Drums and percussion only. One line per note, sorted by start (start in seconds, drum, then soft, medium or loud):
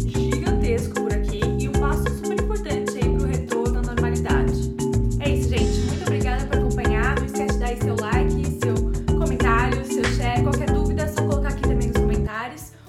0.00 shaker medium
0.15 high conga medium
0.15 low conga medium
0.15 shaker medium
0.32 cross-stick medium
0.32 shaker medium
0.46 kick loud
0.46 low conga medium
0.46 shaker medium
0.64 shaker medium
0.78 high conga medium
0.78 shaker medium
0.95 cross-stick medium
0.95 shaker medium
1.10 kick medium
1.10 shaker medium
1.28 high conga medium
1.28 shaker soft
1.42 cross-stick medium
1.42 high conga medium
1.42 low conga medium
1.42 shaker medium
1.60 shaker medium
1.74 kick loud
1.74 shaker medium
1.92 high conga medium
1.92 shaker soft
2.06 cross-stick loud
2.06 high conga soft
2.06 shaker medium
2.25 shaker medium
2.38 kick medium
2.38 cross-stick medium
2.38 shaker medium
2.56 shaker medium
2.70 high conga medium
2.70 low conga medium
2.70 shaker medium
2.87 cross-stick medium
2.87 shaker medium
3.02 kick loud
3.02 low conga medium
3.02 shaker medium
3.19 shaker soft
3.33 high conga medium
3.33 shaker medium
3.51 cross-stick medium
3.51 shaker medium
3.66 kick medium
3.66 shaker medium
3.83 high conga medium
3.83 shaker soft
3.97 cross-stick medium
3.97 high conga medium
3.97 low conga medium
3.97 shaker medium
4.15 shaker medium
4.30 kick loud
4.30 high tom medium
4.30 shaker medium
4.47 high tom medium
4.47 high conga medium
4.47 shaker soft
4.62 high conga soft
4.62 shaker medium
4.79 mid tom medium
4.79 shaker medium
4.93 kick loud
4.93 mid tom medium
4.93 shaker medium
5.11 shaker medium
5.25 floor tom loud
5.25 high conga medium
5.25 low conga medium
5.25 shaker medium
5.42 floor tom medium
5.42 shaker medium
5.57 kick loud
5.57 crash medium
5.57 shaker medium
5.75 shaker medium
5.89 high conga medium
5.89 shaker medium
6.06 cross-stick medium
6.06 mid tom loud
6.06 shaker medium
6.21 kick medium
6.21 shaker medium
6.39 high conga medium
6.39 shaker soft
6.53 kick loud
6.53 cross-stick medium
6.53 high conga medium
6.53 low conga medium
6.53 shaker medium
6.71 shaker medium
6.85 kick loud
6.85 cross-stick medium
6.85 shaker medium
7.03 high conga medium
7.03 shaker soft
7.17 cross-stick loud
7.17 high conga soft
7.17 shaker medium
7.35 shaker medium
7.48 kick loud
7.48 cross-stick medium
7.48 shaker medium
7.66 shaker medium
7.81 mid tom loud
7.81 high conga medium
7.81 low conga medium
7.81 shaker medium
7.98 cross-stick medium
7.98 shaker medium
8.12 kick loud
8.12 shaker medium
8.30 shaker medium
8.44 high conga medium
8.44 shaker medium
8.61 cross-stick medium
8.61 mid tom loud
8.61 shaker medium
8.76 kick medium
8.76 shaker medium
8.94 high conga medium
8.94 shaker medium
9.08 kick loud
9.08 high conga medium
9.08 low conga medium
9.08 shaker medium
9.26 shaker medium
9.40 kick loud
9.40 cross-stick medium
9.40 shaker medium
9.58 high conga medium
9.58 shaker soft
9.72 cross-stick loud
9.72 high conga soft
9.72 shaker medium
9.91 shaker medium
10.04 kick loud
10.04 cross-stick medium
10.04 clap medium
10.04 shaker medium
10.22 shaker medium
10.36 mid tom loud
10.36 high conga medium
10.36 low conga medium
10.36 shaker medium
10.53 cross-stick medium
10.53 shaker medium
10.68 kick loud
10.68 shaker medium
10.85 shaker soft
10.99 high conga medium
10.99 shaker medium
11.17 cross-stick medium
11.17 mid tom loud
11.17 shaker medium
11.32 kick medium
11.32 shaker medium
11.49 high conga medium
11.49 shaker soft
11.63 kick loud
11.63 cross-stick medium
11.63 high conga medium
11.63 low conga medium
11.63 shaker medium
11.81 shaker medium
11.95 kick loud
11.95 cross-stick medium
11.95 shaker medium
12.13 high conga medium
12.13 shaker soft